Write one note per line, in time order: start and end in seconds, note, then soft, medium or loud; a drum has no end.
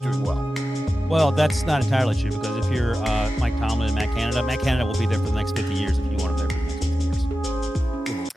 0.00 0.81 C3 medium
0.00 0.11 G#4 medium
0.00 3.40 D#5 medium
0.12 0.20 C#4 medium
0.12 shaker soft
0.25 0.55 G#4 loud
0.25 kick medium
0.25 shaker soft
0.56 0.67 C#4 medium
0.56 finger snap medium
0.56 shaker medium
0.74 0.82 C#4 medium
0.74 shaker soft
0.87 1.75 F#2 medium
0.87 1.04 G#3 medium
0.87 kick loud
0.87 shaker soft
1.06 1.18 C4 medium
1.19 1.36 G#4 medium
1.19 shaker medium
1.38 shaker soft
1.50 finger snap medium
1.50 kick medium
1.50 shaker soft
1.69 shaker soft
1.81 2.38 G#2 medium
1.81 1.92 C#4 medium
1.81 shaker medium
2.00 2.07 C#4 medium
2.00 shaker soft
2.12 kick loud
2.12 shaker soft
2.31 2.42 G#4 loud
2.31 shaker soft
2.44 2.61 C5 medium
2.44 shaker medium
2.62 3.00 F#2 medium
2.62 shaker soft
2.75 2.86 E4 medium
2.75 kick loud
2.75 shaker soft
2.93 3.05 C#4 medium
2.93 shaker soft
3.06 3.30 F#1 loud
3.06 3.17 C#4 medium
3.06 finger snap medium
3.06 shaker medium
3.25 shaker soft
3.37 4.56 C#2 medium
3.37 3.48 C#4 loud
3.37 kick loud
3.37 shaker soft
3.69 shaker medium
3.88 shaker soft
4.00 4.30 G#4 loud
4.00 finger snap medium
4.00 kick loud
4.00 shaker soft
4.19 shaker soft
4.31 4.42 C5 medium
4.31 shaker medium
4.50 shaker soft
4.62 4.86 E2 medium
4.62 4.73 C4 loud
4.62 kick loud
4.62 shaker soft
4.94 5.82 F#2 medium
4.94 5.11 G#4 medium
4.94 shaker medium
5.12 5.20 C#4 medium
5.12 shaker soft
5.25 5.55 G#4 loud
5.25 kick loud
5.25 shaker soft
5.56 5.67 C#4 medium
5.56 finger snap medium
5.56 shaker medium
5.75 5.82 C#4 medium
5.75 shaker soft
5.87 6.75 C#2 medium
5.87 6.04 G#3 medium
5.87 kick loud
5.87 shaker soft
6.06 6.18 C4 medium
6.18 6.36 G#4 medium
6.18 shaker medium
6.38 shaker soft
6.50 finger snap medium
6.50 kick loud
6.50 shaker soft
6.69 shaker soft
6.81 7.46 D#2 medium
6.81 6.91 C#4 medium
6.81 shaker medium
7.00 7.07 C#4 medium
7.00 shaker soft
7.13 kick loud
7.13 shaker soft
7.31 7.42 G#4 medium
7.44 7.68 G#1 medium
7.44 7.61 C5 medium
7.44 shaker medium
7.63 shaker soft
7.75 7.86 E4 medium
7.75 kick loud
7.75 shaker soft
7.93 8.05 C#4 medium
8.06 8.17 C#4 medium
8.06 finger snap medium
8.06 shaker medium
8.25 shaker soft